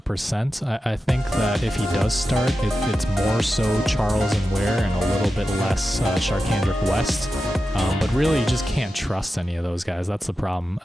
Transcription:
1.09 detuned saw bass F1, string section C3 F3 G#3 F4, supersaw synth C4 F4 G#4 C5 F5, grand piano F5, kick, closed hi-hat, shaker
1.21 closed hi-hat
1.32 detuned saw bass F1, supersaw synth C4 F4 G#4 C5 F5, soft synth lead D#5, grand piano F5, open hi-hat, shaker
1.44 closed hi-hat, shaker
1.55 detuned saw bass F1, kick, snare, closed hi-hat, shaker
1.66 supersaw synth C4 F4 G#4 C5 F5, grand piano F5, closed hi-hat
1.78 detuned saw bass F1, open hi-hat, shaker
1.90 detuned saw bass F2, closed hi-hat, shaker
2.01 detuned saw bass F1, supersaw synth C4 G#4 C5, grand piano F5, kick, closed hi-hat, shaker
2.13 closed hi-hat
2.24 detuned saw bass F1, open hi-hat, shaker
2.36 supersaw synth C4 F4 G#4 C5 G5, grand piano G5, closed hi-hat, shaker
2.47 detuned saw bass F1, kick, snare, closed hi-hat, shaker
2.59 soft synth lead C5, closed hi-hat, shaker
2.70 detuned saw bass F1, soft synth lead D#5, open hi-hat, shaker
2.82 supersaw synth C4 F4 G#4 C5 G5, soft synth lead D#5, grand piano G5, closed hi-hat, shaker
2.93 detuned saw bass C2, string section D#3 G3 D#4, supersaw synth C4 D#4 G4 C5 D#5, grand piano D#5, kick, closed hi-hat, shaker
3.05 closed hi-hat
3.17 detuned saw bass C2, supersaw synth C4 D#4 G4 C5 D#5, grand piano D#5, soft synth lead F5, open hi-hat, shaker
3.28 soft synth lead F5, closed hi-hat, shaker
3.40 detuned saw bass C2, kick, snare, closed hi-hat, shaker
3.51 supersaw synth C4 D#4 G4 C5 D#5, grand piano D#5, open hi-hat
3.63 detuned saw bass C2, open hi-hat, shaker
3.74 detuned saw bass G1, closed hi-hat, shaker
3.86 detuned saw bass C2, grand piano D#5, kick, closed hi-hat, shaker
3.98 closed hi-hat
4.09 detuned saw bass C2, open hi-hat, shaker
4.20 supersaw synth C4 D#4 G4 C5 F5, grand piano F5, closed hi-hat, shaker
4.32 detuned saw bass C2, kick, snare, closed hi-hat, shaker
4.44 closed hi-hat, shaker
4.55 detuned saw bass C2, open hi-hat, shaker
4.67 supersaw synth C4 D#4 G4 C5 F5, grand piano F5, closed hi-hat, shaker
4.77 detuned saw bass A#1, clean electric guitar A#2 C#4 F4 A#4 C#5, string section C#3 F3 A#3 F4, supersaw synth C#4 F4 A#4 C#5 F5, kick, closed hi-hat, shaker
4.90 closed hi-hat
5.01 detuned saw bass A#1, supersaw synth C#4 F4 A#4 C#5 F5, soft synth lead D#5, grand piano F5, open hi-hat, shaker
5.13 closed hi-hat, shaker
5.24 detuned saw bass A#1, kick, snare, closed hi-hat, shaker
5.36 supersaw synth C#4 F4 A#4 C#5 F5, grand piano F5, closed hi-hat
5.47 detuned saw bass A#1, open hi-hat, shaker
5.59 detuned saw bass A#2, closed hi-hat, shaker
5.70 detuned saw bass A#1, supersaw synth C#4 F4 A#4 F5, grand piano F5, kick, closed hi-hat, shaker
5.82 closed hi-hat
5.93 detuned saw bass A#1, open hi-hat, shaker
6.05 supersaw synth C#4 F4 A#4 C#5 G5, grand piano G5, shaker
6.16 detuned saw bass A#1, clean electric guitar A#2 C#4 F4 A#4 C#5, kick, snare, closed hi-hat, shaker
6.28 soft synth lead C5, closed hi-hat, shaker
6.40 detuned saw bass A#1, open hi-hat, shaker
6.51 supersaw synth C#4 F4 A#4 C#5 G5, grand piano G5, closed hi-hat, shaker
6.62 detuned saw bass C#2, clean electric guitar C#3 D#4 F4 G#4 C#5, string section G#3 D#4, supersaw synth D#4 F4 G#4 C#5 D#5, grand piano D#5, soft synth lead D#5, kick, closed hi-hat, shaker
6.74 closed hi-hat
6.86 detuned saw bass C#2, supersaw synth D#4 F4 G#4 C#5 D#5, grand piano D#5, open hi-hat, shaker
6.97 closed hi-hat, shaker
7.09 detuned saw bass C#2, kick, snare, closed hi-hat, shaker
7.20 supersaw synth D#4 F4 G#4 C#5 D#5, grand piano D#5, open hi-hat, shaker
7.32 detuned saw bass C#2, open hi-hat, shaker
7.43 detuned saw bass G#1, closed hi-hat, shaker
7.55 detuned saw bass C#2, supersaw synth D#4 F4 G#4 C#5 D#5, grand piano D#5, kick, closed hi-hat, shaker
7.67 closed hi-hat
7.77 detuned saw bass C#2, clean electric guitar C#3 D#4 F4 G#4 C#5, snare, open hi-hat, shaker
7.89 clean electric guitar C#3 D#4 F4 G#4 F5, closed hi-hat, shaker
8.01 detuned saw bass C#2, supersaw synth D#4 F4 G#4 C#5 F5, grand piano F5, kick, snare, closed hi-hat, shaker
8.13 closed hi-hat, shaker
8.24 detuned saw bass C#2, supersaw synth D#4 F4 G#4 C#5 D#5, grand piano D#5, open hi-hat, shaker
8.36 closed hi-hat, shaker
8.46 detuned saw bass F1, string section C3 F3 G#3 F4, clean electric guitar C4 F4 G#4 C5, supersaw synth C4 C5, grand piano F5, kick, crash

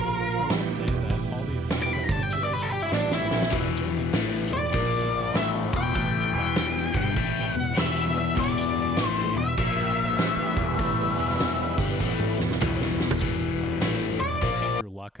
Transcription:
Already playing: picked electric bass A#1, tonewheel organ F3 A#3 F4, lead electric guitar A#4
0.50 picked electric bass A1, tonewheel organ E3 G3 B3 G4, snare, open hi-hat
0.88 picked electric bass E1, kick
1.10 picked electric bass A1, kick, open hi-hat
1.49 picked electric bass E1
1.70 snare, open hi-hat
1.82 lead electric guitar D6
1.93 lead electric guitar B5
2.04 lead electric guitar A#5
2.09 picked electric bass G1, tonewheel organ G3 D4 G4, lead electric guitar A5, kick
2.23 lead electric guitar G5
2.31 lead electric guitar E5, open hi-hat
2.43 lead electric guitar D5
2.53 lead electric guitar B4
2.62 lead electric guitar A4
2.72 lead electric guitar G4
2.82 lead electric guitar E4
2.92 picked electric bass A1, tonewheel organ E3 G3 B3 G4, lead electric guitar D4, snare
3.11 lead electric guitar E4, snare
3.23 tonewheel organ A3 B3
3.28 picked electric bass A#1, tonewheel organ C4 D4, snare
3.33 tonewheel organ E4 F4
3.39 tonewheel organ G4 A4, snare
3.45 tonewheel organ B4 C5
3.50 picked electric bass E1, overdriven electric guitar E2 B2 E3, tonewheel organ E3 G3 B3 G4 D5, kick, open hi-hat
4.13 picked electric bass A1, overdriven electric guitar A2 E3 A3, snare, open hi-hat
4.51 picked electric bass E1, overdriven electric guitar E2 B2, lead electric guitar D5
4.72 picked electric bass A#1, overdriven electric guitar A#2 F3 A#3, tonewheel organ A#3 F4 A#4, kick, open hi-hat
5.34 picked electric bass A1, overdriven electric guitar A2 E3 A3, tonewheel organ G3 B3 E4 B4, lead electric guitar E5, snare, open hi-hat
5.72 picked electric bass E1, overdriven electric guitar E2 B2 E3, kick
5.77 lead electric guitar G5
5.94 picked electric bass A1, overdriven electric guitar A2 E3 A3, kick, open hi-hat
6.32 picked electric bass E1, overdriven electric guitar E2 B2 E3
6.56 snare, open hi-hat
6.76 snare
6.93 picked electric bass G1, overdriven electric guitar G2 D3 G3, kick
6.97 lead electric guitar G5
7.16 picked electric bass A1, overdriven electric guitar A2 E3 A3, kick, open hi-hat
7.54 picked electric bass E1, overdriven electric guitar E2 B2, lead electric guitar F#5
7.75 picked electric bass E1, overdriven electric guitar E2 B2 E3, tonewheel organ G3 B3 E4, snare, open hi-hat
7.79 lead electric guitar E5
8.18 lead electric guitar E5
8.35 picked electric bass E1, overdriven electric guitar E2 B2 E3, kick, open hi-hat
8.40 lead electric guitar D5
8.97 picked electric bass A1, overdriven electric guitar A2 E3 A3, snare, open hi-hat
9.06 lead electric guitar C5
9.36 picked electric bass E1, overdriven electric guitar E2 B2, lead electric guitar E5
9.58 picked electric bass A#1, overdriven electric guitar A#2 F3 A#3, tonewheel organ A#3 F4 A#4, kick, open hi-hat
10.18 picked electric bass A1, overdriven electric guitar A2 E3 A3, tonewheel organ G#3 C4 F4 C5, snare, open hi-hat
10.38 tonewheel organ G3 B3 E4 B4
10.57 picked electric bass E1, overdriven electric guitar E2 B2 E3, kick
10.78 picked electric bass A1, overdriven electric guitar A2 E3 A3, kick, open hi-hat
11.16 picked electric bass E1, overdriven electric guitar E2 B2 E3
11.29 snare
11.40 snare, open hi-hat
11.78 picked electric bass G1, overdriven electric guitar G2 D3 G3, kick
12.00 picked electric bass A1, overdriven electric guitar A2 E3 A3, kick
12.20 high tom
12.38 picked electric bass E1, overdriven electric guitar E2 B2, snare
12.51 snare
12.61 picked electric bass E1, overdriven electric guitar E2 B2 E3, tonewheel organ G3 B3 E4, mid tom
12.81 snare
13.00 snare
13.11 floor tom
13.21 picked electric bass E1, overdriven electric guitar E2 B2 E3, kick, open hi-hat
13.81 picked electric bass A1, overdriven electric guitar A2 E3 A3, snare, open hi-hat
14.20 picked electric bass E1, overdriven electric guitar E2 B2, lead electric guitar D5
14.41 picked electric bass A#1, overdriven electric guitar A#2 F3 A#3, tonewheel organ A#3 A#4, kick, open hi-hat
14.45 tonewheel organ F4

